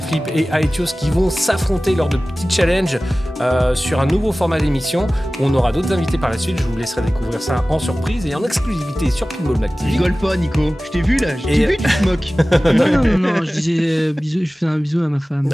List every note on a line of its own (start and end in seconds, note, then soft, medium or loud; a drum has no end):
0.00 0.24 C4 medium
0.00 0.24 E4 medium
0.00 0.24 A4 medium
0.00 0.24 F#5 loud
0.00 closed hi-hat soft
0.00 mid tom medium
0.00 swell medium
0.00 maracas soft
0.12 0.26 D5 loud
0.12 finger snap medium
0.12 closed hi-hat medium
0.12 mid tom medium
0.12 maracas medium
0.27 0.60 C4 medium
0.27 0.60 E4 medium
0.27 0.60 A4 medium
0.27 0.33 A4 medium
0.27 0.60 E5 medium
0.27 finger snap medium
0.27 closed hi-hat soft
0.27 mid tom medium
0.27 maracas soft
0.38 0.51 A4 medium
0.38 mid tom loud
0.38 open hi-hat medium
0.38 maracas medium
0.53 closed hi-hat soft
0.53 mid tom medium
0.53 maracas soft
0.62 0.74 E2 loud
0.62 0.99 B3 medium
0.62 0.77 E4 medium
0.62 0.99 F#4 medium
0.62 0.99 G4 medium
0.62 1.14 B4 loud
0.62 0.99 E5 medium
0.62 finger snap medium
0.62 kick loud
0.62 closed hi-hat medium
0.62 mid tom medium
0.62 crash medium
0.62 maracas medium
0.77 closed hi-hat soft
0.77 muted conga medium
0.77 maracas soft
0.87 1.01 E5 loud
0.87 open hi-hat medium
0.87 maracas medium
1.02 1.33 B1 medium
1.02 1.23 B3 loud
1.02 1.23 F#4 medium
1.02 1.24 G4 medium
1.02 1.12 B4 medium
1.02 1.23 E5 loud
1.02 closed hi-hat soft
1.02 high conga loud
1.02 low conga medium
1.02 maracas soft
1.12 1.63 A4 loud
1.12 kick loud
1.12 closed hi-hat medium
1.12 maracas soft
1.27 1.48 B3 medium
1.27 1.48 F#4 medium
1.27 1.48 G4 medium
1.27 1.32 G4 medium
1.27 1.48 E5 medium
1.27 closed hi-hat soft
1.27 maracas soft
1.36 1.51 D4 medium
1.36 finger snap medium
1.36 open hi-hat medium
1.36 muted conga medium
1.36 maracas medium
1.51 1.83 E2 medium
1.51 1.84 B3 medium
1.51 1.84 F#4 medium
1.51 1.84 G4 medium
1.51 1.57 G4 loud
1.51 1.84 F#5 loud
1.51 closed hi-hat soft
1.51 maracas soft
1.61 2.38 G4 loud
1.61 kick loud
1.61 closed hi-hat medium
1.61 maracas medium
1.76 1.82 B4 medium
1.76 closed hi-hat soft
1.76 maracas soft
1.86 2.21 E2 loud
1.86 2.23 B3 medium
1.86 2.00 B3 medium
1.86 2.23 E4 medium
1.86 2.23 G4 medium
1.86 2.23 F#5 loud
1.86 mid tom medium
1.86 open hi-hat medium
1.86 high conga medium
1.86 low conga loud
1.86 maracas loud
2.01 2.11 E5 medium
2.01 muted conga medium
2.01 high conga medium
2.01 maracas soft
2.11 2.25 B3 medium
2.11 finger snap medium
2.11 kick loud
2.11 closed hi-hat medium
2.11 maracas medium
2.26 2.57 E2 medium
2.26 2.59 B3 medium
2.26 2.59 F#4 medium
2.26 2.59 G4 medium
2.26 2.59 E5 medium
2.26 closed hi-hat soft
2.26 muted conga soft
2.26 maracas soft
2.36 2.86 A4 loud
2.36 open hi-hat medium
2.36 high conga loud
2.36 maracas loud
2.50 muted conga medium
2.50 maracas soft
2.61 2.72 E2 loud
2.61 2.97 B3 medium
2.61 2.75 E4 medium
2.61 2.97 F#4 medium
2.61 2.97 G4 medium
2.61 2.97 E5 medium
2.61 finger snap medium
2.61 kick loud
2.61 closed hi-hat medium
2.61 mid tom medium
2.61 maracas medium
2.76 closed hi-hat soft
2.76 muted conga medium
2.76 maracas soft
2.86 3.09 B4 loud
2.86 2.99 E5 loud
2.86 open hi-hat medium
2.86 maracas loud
3.00 3.32 B1 medium
3.00 3.22 B3 loud
3.00 3.22 F#4 medium
3.00 3.22 G4 medium
3.00 3.10 B4 medium
3.00 3.22 E5 loud
3.00 closed hi-hat soft
3.00 high conga medium
3.00 maracas soft
3.11 4.31 G4 medium
3.11 kick loud
3.11 closed hi-hat medium
3.11 maracas medium
3.25 3.47 B3 medium
3.25 3.47 F#4 medium
3.25 3.31 G4 medium
3.25 3.47 G4 medium
3.25 3.47 E5 medium
3.25 closed hi-hat soft
3.25 maracas soft
3.35 3.50 D4 medium
3.35 open hi-hat medium
3.35 muted conga medium
3.35 maracas loud
3.50 3.81 E2 medium
3.50 3.83 B3 loud
3.50 3.83 E4 medium
3.50 3.56 G4 loud
3.50 3.83 G4 medium
3.50 3.83 F#5 loud
3.50 closed hi-hat soft
3.50 maracas soft
3.60 kick loud
3.60 closed hi-hat medium
3.60 maracas medium
3.75 3.80 B4 medium
3.75 closed hi-hat soft
3.75 maracas soft
3.85 4.19 E2 loud
3.85 3.98 B3 medium
3.85 4.21 B3 medium
3.85 4.21 E4 medium
3.85 4.21 G4 medium
3.85 4.21 F#5 loud
3.85 mid tom medium
3.85 open hi-hat medium
3.85 high conga medium
3.85 maracas medium
4.00 4.09 E5 medium
4.00 muted conga medium
4.00 maracas soft
4.09 4.23 B3 medium
4.09 finger snap loud
4.09 kick loud
4.09 closed hi-hat medium
4.09 maracas medium
4.24 4.56 E2 medium
4.24 4.57 B3 medium
4.24 4.57 F#4 medium
4.24 4.57 G4 medium
4.24 4.57 E5 medium
4.24 closed hi-hat soft
4.24 muted conga soft
4.24 high conga medium
4.24 maracas soft
4.34 open hi-hat medium
4.34 high conga loud
4.34 maracas loud
4.50 muted conga medium
4.50 maracas soft
4.59 4.71 E2 loud
4.59 4.95 B3 medium
4.59 4.73 E4 medium
4.59 4.95 F#4 medium
4.59 4.95 G4 medium
4.59 5.06 B4 loud
4.59 4.95 E5 medium
4.59 finger snap medium
4.59 kick loud
4.59 closed hi-hat medium
4.59 mid tom medium
4.59 maracas medium
4.74 closed hi-hat soft
4.74 muted conga medium
4.74 maracas soft
4.84 4.98 E5 loud
4.84 open hi-hat medium
4.84 maracas medium
4.98 5.30 B1 medium
4.98 5.20 B3 loud
4.98 5.20 F#4 loud
4.98 5.20 G4 loud
4.98 5.08 B4 medium
4.98 5.20 E5 loud
4.98 closed hi-hat soft
4.98 high conga loud
4.98 low conga medium
4.98 maracas soft
5.08 5.61 A4 loud
5.08 kick loud
5.08 closed hi-hat medium
5.08 maracas medium
5.23 5.45 B3 medium
5.23 5.45 F#4 medium
5.23 5.29 G4 medium
5.23 5.45 G4 medium
5.23 5.45 E5 medium
5.23 closed hi-hat soft
5.23 maracas soft
5.33 5.48 D4 medium
5.33 finger snap loud
5.33 open hi-hat medium
5.33 muted conga medium
5.33 maracas loud
5.48 5.79 E2 loud
5.48 5.81 B3 loud
5.48 5.81 F#4 medium
5.48 5.81 G4 medium
5.48 5.54 G4 loud
5.48 5.81 F#5 loud
5.48 closed hi-hat soft
5.48 maracas soft
5.58 6.34 G4 loud
5.58 kick loud
5.58 closed hi-hat medium
5.58 muted conga soft
5.58 high conga medium
5.58 maracas medium
5.73 5.79 B4 medium
5.73 closed hi-hat soft
5.73 maracas soft
5.83 6.17 E2 loud
5.83 6.19 B3 medium
5.83 5.97 B3 medium
5.83 6.19 E4 medium
5.83 6.19 G4 medium
5.83 6.19 F#5 loud
5.83 mid tom medium
5.83 open hi-hat medium
5.83 high conga medium
5.83 low conga loud
5.83 maracas medium
5.97 6.08 E5 medium
5.97 muted conga medium
5.97 high conga loud
5.97 maracas soft
6.08 6.22 B3 medium
6.08 finger snap loud
6.08 kick loud
6.08 closed hi-hat medium
6.08 maracas medium
6.23 6.54 E2 medium
6.23 6.55 B3 medium
6.23 6.55 F#4 medium
6.23 6.55 G4 medium
6.23 6.55 E5 medium
6.23 closed hi-hat soft
6.23 muted conga soft
6.23 maracas soft
6.33 6.84 B4 loud
6.33 open hi-hat medium
6.33 high conga loud
6.33 maracas loud
6.47 muted conga medium
6.47 maracas soft
6.57 6.69 E2 loud
6.57 6.94 B3 medium
6.57 6.72 E4 medium
6.57 6.94 F#4 medium
6.57 6.94 G4 medium
6.57 6.94 E5 medium
6.57 finger snap medium
6.57 kick loud
6.57 closed hi-hat medium
6.57 mid tom medium
6.57 maracas medium
6.72 closed hi-hat soft
6.72 muted conga soft
6.72 maracas soft
6.83 7.09 A4 loud
6.83 6.96 E5 loud
6.83 open hi-hat medium
6.83 maracas medium
6.96 7.28 B1 medium
6.96 7.18 B3 loud
6.96 7.18 F#4 medium
6.96 7.18 G4 medium
6.96 7.07 B4 medium
6.96 7.19 E5 loud
6.96 closed hi-hat soft
6.96 high conga medium
6.96 low conga medium
6.96 maracas soft
7.07 8.31 B4 loud
7.07 kick loud
7.07 closed hi-hat medium
7.07 maracas medium
7.22 7.43 B3 medium
7.22 7.43 F#4 medium
7.22 7.43 G4 medium
7.22 7.28 G4 medium
7.22 7.43 E5 medium
7.22 closed hi-hat soft
7.22 maracas soft
7.32 7.46 D4 medium
7.32 open hi-hat medium
7.32 muted conga medium
7.32 maracas loud
7.47 7.78 E2 loud
7.47 7.79 B3 medium
7.47 7.79 F#4 medium
7.47 7.79 G4 medium
7.47 7.52 G4 loud
7.47 7.79 F#5 loud
7.47 closed hi-hat soft
7.47 maracas soft
7.57 kick loud
7.57 closed hi-hat medium
7.57 muted conga soft
7.57 maracas medium
7.71 7.77 B4 medium
7.71 closed hi-hat soft
7.71 maracas soft
7.81 8.16 E2 loud
7.81 8.18 B3 medium
7.81 7.95 B3 medium
7.81 8.18 F#4 medium
7.81 8.18 G4 medium
7.81 8.18 F#5 loud
7.81 mid tom medium
7.81 open hi-hat medium
7.81 high conga medium
7.81 maracas medium
7.96 8.06 E5 medium
7.96 closed hi-hat soft
7.96 mid tom medium
7.96 muted conga medium
7.96 maracas soft
8.06 8.20 B3 medium
8.06 finger snap loud
8.06 kick loud
8.06 closed hi-hat medium
8.06 maracas medium
8.21 8.29 D2 medium
8.21 8.54 B3 medium
8.21 8.54 F#4 medium
8.21 8.54 G4 medium
8.21 8.54 E5 medium
8.21 closed hi-hat soft
8.21 muted conga soft
8.21 high conga medium
8.21 maracas soft
8.30 open hi-hat medium
8.30 high conga loud
8.30 maracas loud
8.46 muted conga medium
8.46 maracas soft
8.56 8.67 D2 loud
8.56 8.92 D4 medium
8.56 8.70 D4 medium
8.56 8.92 F#4 medium
8.56 8.92 A4 medium
8.56 9.02 D5 loud
8.56 8.92 E5 medium
8.56 finger snap medium
8.56 kick loud
8.56 closed hi-hat medium
8.56 mid tom medium
8.56 maracas soft
8.71 closed hi-hat soft
8.71 muted conga medium
8.71 maracas soft
8.80 8.94 D5 loud
8.80 open hi-hat medium
8.80 maracas loud
8.95 9.26 A1 medium
8.95 9.17 D4 loud
8.95 9.17 F#4 medium
8.95 9.17 A4 medium
8.95 9.05 A4 medium
8.95 9.17 E5 loud
8.95 closed hi-hat soft
8.95 high conga medium
8.95 low conga medium
8.95 maracas soft
9.05 9.56 B4 loud
9.05 kick loud
9.05 closed hi-hat medium
9.05 muted conga soft
9.05 maracas soft
9.20 9.42 D4 medium
9.20 9.26 F#4 medium
9.20 9.42 F#4 medium
9.20 9.42 A4 medium
9.20 9.42 E5 loud
9.20 closed hi-hat soft
9.20 maracas soft
9.30 9.45 C4 medium
9.30 finger snap medium
9.30 open hi-hat medium
9.30 muted conga soft
9.30 maracas loud
9.45 9.76 D2 medium
9.45 9.78 D4 medium
9.45 9.78 F#4 medium
9.45 9.51 F#4 loud
9.45 9.78 A4 medium
9.45 9.78 F#5 loud
9.45 closed hi-hat soft
9.45 maracas soft
9.55 10.31 A4 loud
9.55 kick loud
9.55 closed hi-hat medium
9.55 muted conga soft
9.55 high conga medium
9.55 maracas soft
9.70 9.75 A4 medium
9.70 closed hi-hat soft
9.70 maracas soft
9.80 10.14 D2 loud
9.80 9.93 A3 medium
9.80 10.16 D4 medium
9.80 10.16 F#4 medium
9.80 10.16 A4 medium
9.80 10.16 F#5 loud
9.80 mid tom medium
9.80 open hi-hat medium
9.80 high conga medium
9.80 low conga medium
9.80 maracas medium
9.94 10.04 D5 medium
9.94 muted conga medium
9.94 high conga loud
9.94 maracas soft
10.05 10.18 A3 medium
10.05 finger snap loud
10.05 kick loud
10.05 closed hi-hat medium
10.05 maracas medium
10.19 10.51 D2 medium
10.19 10.52 D4 medium
10.19 10.52 F#4 medium
10.19 10.52 A4 medium
10.19 10.52 E5 medium
10.19 closed hi-hat soft
10.19 maracas soft
10.30 10.81 B4 loud
10.30 open hi-hat medium
10.30 high conga loud
10.30 maracas medium
10.45 muted conga medium
10.45 maracas soft
10.54 10.66 D2 loud
10.54 10.90 D4 medium
10.54 10.69 D4 medium
10.54 10.90 F#4 medium
10.54 10.90 A4 medium
10.54 10.90 E5 medium
10.54 finger snap medium
10.54 kick loud
10.54 closed hi-hat medium
10.54 mid tom medium
10.54 maracas medium
10.69 closed hi-hat soft
10.69 muted conga soft
10.69 maracas soft
10.79 11.04 D5 loud
10.79 10.93 D5 loud
10.79 open hi-hat medium
10.79 maracas medium
10.94 11.25 A1 medium
10.94 11.15 D4 loud
10.94 11.15 F#4 medium
10.94 11.15 A4 medium
10.94 11.04 A4 medium
10.94 11.15 E5 loud
10.94 closed hi-hat soft
10.94 high conga medium
10.94 maracas soft
11.03 12.24 A4 medium
11.03 kick loud
11.03 closed hi-hat medium
11.03 muted conga soft
11.03 maracas soft
11.19 11.40 D4 medium
11.19 11.40 F#4 medium
11.19 11.24 F#4 medium
11.19 11.40 A4 medium
11.19 11.40 E5 medium
11.19 closed hi-hat soft
11.19 maracas soft
11.29 11.43 C4 medium
11.29 open hi-hat medium
11.29 muted conga medium
11.29 maracas loud
11.44 11.75 D2 medium
11.44 11.76 D4 medium
11.44 11.76 F#4 medium
11.44 11.49 F#4 loud
11.44 11.76 A4 medium
11.44 11.76 F#5 loud
11.44 closed hi-hat soft
11.44 maracas soft
11.54 kick loud
11.54 closed hi-hat medium
11.54 muted conga soft
11.54 maracas soft
11.69 11.74 A4 medium
11.69 closed hi-hat soft
11.69 maracas soft
11.78 12.12 D2 loud
11.78 11.92 A3 medium
11.78 12.14 D4 medium
11.78 12.14 F#4 medium
11.78 12.14 A4 medium
11.78 12.14 F#5 loud
11.78 mid tom loud
11.78 open hi-hat medium
11.78 high conga medium
11.78 maracas medium
11.93 12.03 D5 medium
11.93 muted conga medium
11.93 maracas soft
12.03 12.17 A3 medium
12.03 finger snap medium
12.03 kick loud
12.03 closed hi-hat medium
12.03 maracas medium
12.18 12.49 D2 medium
12.18 12.50 D4 medium
12.18 12.50 F#4 medium
12.18 12.50 A4 medium
12.18 12.50 E5 medium
12.18 closed hi-hat soft
12.18 muted conga soft
12.18 high conga medium
12.18 maracas soft
12.28 open hi-hat medium
12.28 high conga loud
12.28 maracas medium
12.43 muted conga medium
12.43 maracas soft
12.52 12.64 A1 loud
12.52 12.89 C4 medium
12.52 12.89 E4 medium
12.52 12.89 A4 medium
12.52 12.67 A4 medium
12.52 12.99 B4 loud
12.52 12.89 E5 medium
12.52 finger snap medium
12.52 kick loud
12.52 closed hi-hat medium
12.52 mid tom medium
12.52 maracas soft
12.68 closed hi-hat soft
12.68 muted conga medium
12.68 maracas soft
12.78 12.91 A5 loud
12.78 open hi-hat medium
12.78 maracas medium
12.92 13.18 E1 medium
12.92 13.14 C4 loud
12.92 13.14 E4 medium
12.92 13.14 A4 medium
12.92 13.14 E5 loud
12.92 13.02 E5 medium
12.92 closed hi-hat soft
12.92 high conga medium
12.92 low conga medium
12.92 maracas soft
13.02 13.18 A4 loud
13.02 kick loud
13.02 closed hi-hat medium
13.02 muted conga soft
13.02 maracas soft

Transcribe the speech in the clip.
Flip et Aetios qui vont s'affronter lors de petits challenges euh, sur un nouveau format d'émission. On aura d'autres invités par la suite. Je vous laisserai découvrir ça en surprise et en exclusivité sur Pinball Mac TV. Rigole pas, Nico. Je t'ai vu là, je Et- t'ai vu, tu te moques. Non, non, non, non, je disais euh, bisous, je fais un bisou à ma femme.